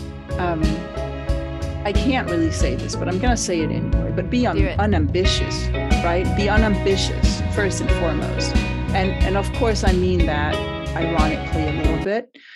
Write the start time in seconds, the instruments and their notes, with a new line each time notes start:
Already playing: fingered electric bass C#2, string section C#3 C#4 E4 G#4, upright piano G#3 C#4 E4
0.29 fingered electric bass C#2, upright piano E4 C#5, closed hi-hat, floor tom
0.61 upright piano G#4 D#5, kick, snare, closed hi-hat
0.94 fingered electric bass C#2, upright piano G#4 E5, closed hi-hat
1.27 fingered electric bass C#2, upright piano E4 C#5, kick, closed hi-hat
1.61 fingered electric bass C#2, upright piano E4 C#5, closed hi-hat, floor tom
1.94 fingered electric bass E2, upright piano G#4 E5, kick, snare, closed hi-hat
2.27 fingered electric bass G#1, upright piano F#4 D#5, closed hi-hat
2.45 floor tom
2.60 fingered electric bass A1, string section E3 A3, upright piano E4 C#5, kick, snare
2.78 snare
2.93 fingered electric bass A1, upright piano A3 C#4 E4 A4
3.10 snare
3.27 kick
3.59 fingered electric bass A1, upright piano D#4 B4
3.76 mid tom
3.92 fingered electric bass A1, upright piano A3 C#4 E4 C#5, kick
4.09 mid tom
4.26 fingered electric bass C#2
4.42 mid tom
4.59 fingered electric bass A1, kick, mid tom
4.76 floor tom
4.92 fingered electric bass A1, floor tom
5.09 floor tom
5.24 fingered electric bass B1, string section F#3 B3 D#4, clean electric guitar D#4, upright piano F#4 D#5, kick, crash, impact
5.58 fingered electric bass B1, closed hi-hat
5.74 clean electric guitar C#4, upright piano G#4 E5
5.90 fingered electric bass B1, clean electric guitar B3, upright piano B4 F#5, kick, snare, closed hi-hat
6.23 fingered electric bass B1, upright piano D#3 F#3 B3, closed hi-hat, floor tom
6.40 clean electric guitar C#4
6.56 fingered electric bass B1, clean electric guitar D#4, upright piano F#4 D#5, kick, closed hi-hat
6.74 closed hi-hat
6.90 fingered electric bass B1, clean electric guitar C#4, closed hi-hat, floor tom
7.07 closed hi-hat
7.23 fingered electric bass G#1, upright piano D#3 F#3 B3, kick, snare, closed hi-hat
7.40 floor tom
7.55 fingered electric bass A1, upright piano D#4 B4, closed hi-hat
7.87 fingered electric bass B1, clean electric guitar D#4, upright piano F#4 C#5, kick, closed hi-hat
8.22 fingered electric bass B1, closed hi-hat
8.37 clean electric guitar C#4, upright piano D#4 B4
8.53 fingered electric bass B1, clean electric guitar B3, upright piano D#4 B4, kick, snare, closed hi-hat
8.87 fingered electric bass B1, upright piano D#3 F#3 B3, closed hi-hat, floor tom
9.05 clean electric guitar C#4
9.21 fingered electric bass B1, clean electric guitar D#4, kick, closed hi-hat
9.54 fingered electric bass B1, clean electric guitar C#4, closed hi-hat, floor tom
9.71 closed hi-hat
9.87 fingered electric bass F#1, kick, snare, closed hi-hat
10.03 floor tom
10.18 fingered electric bass C#2, string section C#3 E3 C#4 G#4, upright piano E3 G#3 C#4, clean electric guitar C#4, kick, closed hi-hat
10.37 floor tom
10.51 clean electric guitar E4, upright piano G#4 D#5, closed hi-hat
10.86 fingered electric bass C#2, closed hi-hat
11.00 clean electric guitar C#4, upright piano G#4 E5
11.17 fingered electric bass C#2, clean electric guitar B3, upright piano C#5 F#5, kick, snare, closed hi-hat
11.52 fingered electric bass C#2, closed hi-hat, floor tom
11.68 clean electric guitar C#4
11.84 fingered electric bass C#2, upright piano E3 G#3 C#4 G#4 E5, clean electric guitar D#4, kick, closed hi-hat
12.01 closed hi-hat